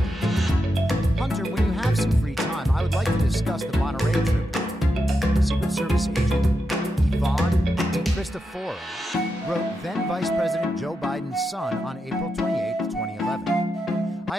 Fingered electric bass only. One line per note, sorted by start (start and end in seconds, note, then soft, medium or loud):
0.49 0.84 F#1 loud
0.90 1.24 A1 medium
1.84 2.19 A1 medium
2.65 3.00 F#1 loud
3.07 3.40 A1 medium
4.00 4.35 A1 loud
4.82 5.16 C#2 loud
5.23 5.56 C#2 medium
6.17 6.51 C#2 medium
6.98 7.32 C#2 loud
7.39 7.72 F2 loud